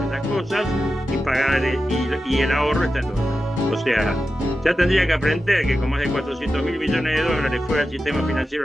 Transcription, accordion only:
Already playing: C#4
0.50 F#4
1.35 E4
1.49 D4
1.90 F#4
2.34 E4
3.03 D4
3.17 C#4
3.58 E4
4.00 C#4
4.25 B3
6.07 B3
6.47 C4
7.12 F#4
7.98 E4
8.05 D4
8.10 D#4

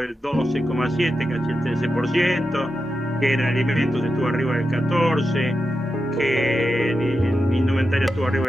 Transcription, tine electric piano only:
0.32 D#3 A#3
0.36 C#4 F4
0.41 F#4
3.75 D#3 A#3
3.79 C#4 F4
3.83 F#4
5.94 D#4 G#4
6.17 F4 A#4
6.36 G#4 C#5
6.59 F4 A#4
6.79 D#4 G#4
7.02 C#4 F#4
7.18 F#2 A3
7.22 C#4 E4
7.26 G4
7.33 G#4

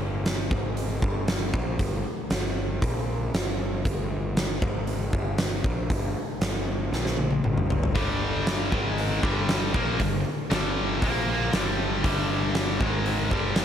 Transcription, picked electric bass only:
Already playing: G1
0.51 G#1
1.03 G1
1.54 A#1
1.79 G1
2.31 G1
2.82 A#1
3.34 G1
3.85 G1
4.62 G#1
5.13 G1
5.64 A#1
5.90 G1
6.41 G1
6.92 A#1
7.44 G1
7.96 G1
8.73 G#1
9.24 G1
9.75 A#1
10.00 G1
10.51 G1
11.02 A#1
11.53 G1
12.04 G1
12.81 G#1
13.31 G1

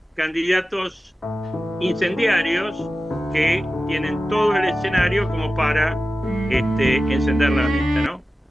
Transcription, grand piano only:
1.22 A2
1.53 E3
1.85 A3
2.16 C#4
2.79 E3
3.10 D2
3.42 A2
3.73 D3
4.04 F#3
4.35 A5
4.51 F#5
4.66 A2 D5
4.98 A3
5.29 E4
5.60 A3
5.92 E4
6.23 A3
6.54 E4
6.86 D3
7.16 D3
7.48 D3
7.79 D3

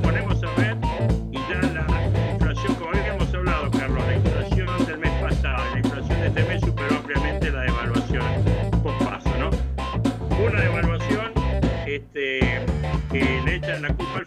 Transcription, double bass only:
0.04 A1
0.30 A1
0.57 A2
0.83 A2
0.99 A2
1.10 A1
1.52 D2
1.78 C2
1.88 G1
2.05 G#1
2.16 A1
2.41 A1
2.94 C2
3.20 C2
3.63 A1
3.89 D2
4.00 G1
4.15 G#1
4.25 A1
4.52 A1
5.05 C2
5.31 C2
5.74 A1
6.00 D2
6.10 G1
6.26 G#1
6.37 A1
6.63 A1
7.16 C2
7.42 C2
7.84 A1
8.10 D2
8.21 G1
8.37 G#1
8.47 A1
8.73 A1
9.26 C2
9.52 C2
9.94 A1
10.21 D2
10.31 G1
10.48 G#1
10.59 A1
10.83 A1
11.36 C2
11.63 A1
12.42 A1
12.68 D2
13.11 E2
13.21 D2
13.47 D3
14.00 C3
14.15 C3

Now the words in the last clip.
ponemos a ver y ya la inflación, como habíamos hablado, Carlos, la inflación del mes pasado y la inflación de este mes superó ampliamente la devaluación pospaso, ¿no? Una devaluación este, que le echan la culpa al